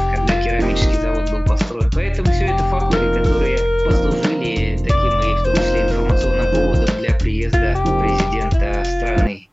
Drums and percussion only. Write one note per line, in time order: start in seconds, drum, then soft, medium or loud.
0.16 maracas soft
0.27 snare loud
0.27 closed hi-hat medium
0.27 maracas medium
0.49 maracas soft
0.60 open hi-hat soft
0.60 low conga medium
0.60 maracas soft
0.81 kick medium
0.81 maracas soft
0.93 closed hi-hat medium
0.93 maracas medium
1.15 maracas soft
1.26 closed hi-hat medium
1.26 maracas soft
1.46 kick medium
1.46 high conga medium
1.46 maracas soft
1.59 snare loud
1.59 closed hi-hat medium
1.59 maracas medium
1.81 kick medium
1.81 high conga medium
1.81 maracas soft
1.92 closed hi-hat medium
1.92 low conga soft
1.92 maracas soft
2.14 maracas soft
2.25 kick loud
2.25 closed hi-hat medium
2.25 maracas medium
2.47 maracas soft
2.58 closed hi-hat medium
2.58 high conga soft
2.58 maracas soft
2.80 maracas soft
2.91 snare loud
2.91 closed hi-hat medium
2.91 maracas medium
3.13 maracas soft
3.24 kick medium
3.24 open hi-hat medium
3.24 low conga medium
3.24 maracas soft
3.45 maracas soft
3.57 closed hi-hat medium
3.57 maracas medium
3.79 maracas soft
3.91 kick medium
3.91 closed hi-hat medium
3.91 maracas soft
4.11 snare soft
4.11 high conga medium
4.11 maracas soft
4.23 snare loud
4.23 closed hi-hat medium
4.23 maracas medium
4.45 high conga medium
4.45 maracas soft
4.56 closed hi-hat medium
4.56 low conga soft
4.56 maracas soft
4.77 maracas soft
4.89 kick loud
4.89 closed hi-hat medium
4.89 maracas medium
5.11 maracas soft
5.22 closed hi-hat medium
5.22 high conga soft
5.22 maracas soft
5.44 maracas soft
5.55 snare loud
5.55 closed hi-hat loud
5.55 maracas medium
5.77 maracas soft
5.88 open hi-hat soft
5.88 low conga medium
5.88 maracas soft
6.09 kick medium
6.09 maracas soft
6.21 closed hi-hat medium
6.21 maracas medium
6.42 maracas soft
6.55 closed hi-hat medium
6.55 maracas soft
6.74 kick medium
6.74 high conga medium
6.74 maracas soft
6.87 snare loud
6.87 closed hi-hat medium
6.87 maracas medium
7.08 kick medium
7.08 high conga medium
7.08 maracas soft
7.20 closed hi-hat medium
7.20 low conga medium
7.20 maracas soft
7.42 maracas soft
7.53 kick loud
7.53 closed hi-hat medium
7.53 maracas medium
7.75 maracas soft
7.86 closed hi-hat medium
7.86 high conga soft
7.86 maracas soft
8.08 maracas soft
8.18 snare loud
8.18 closed hi-hat medium
8.18 maracas medium
8.41 maracas soft
8.51 kick medium
8.51 closed hi-hat medium
8.51 low conga medium
8.51 maracas soft
8.73 maracas soft
8.85 closed hi-hat medium
8.85 maracas medium
9.06 maracas soft
9.18 kick medium
9.18 closed hi-hat medium
9.18 maracas soft